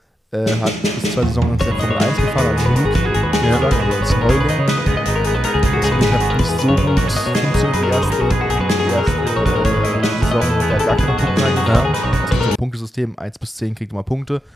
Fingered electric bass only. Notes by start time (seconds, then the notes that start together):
1.61 G#1
1.70 F#1
1.89 G#2
2.19 G#1
2.37 D#2
2.66 F#1
2.85 G#1
3.15 G#1
3.23 D#2
3.71 B1
4.00 G#1
4.29 C#2
4.39 B1
4.58 C#3
4.87 C#2
5.06 G#1
5.35 B1
5.54 C#2
5.83 C#2
5.92 G#1
6.39 E2
6.69 F#2
6.97 B1
7.08 G#1
7.26 B2
7.55 B1
7.73 F#2
8.03 G#1
8.21 B1
8.49 B1
8.59 F#2
9.07 D#2
9.37 A#1
9.65 A1
9.76 G#1
9.95 A2
10.22 A1
10.42 E2
10.71 G#1
10.90 A1
10.99 B1
11.18 B1
11.28 F#2
11.75 D#2
12.04 B1
12.32 B1
12.41 B2
12.50 G#2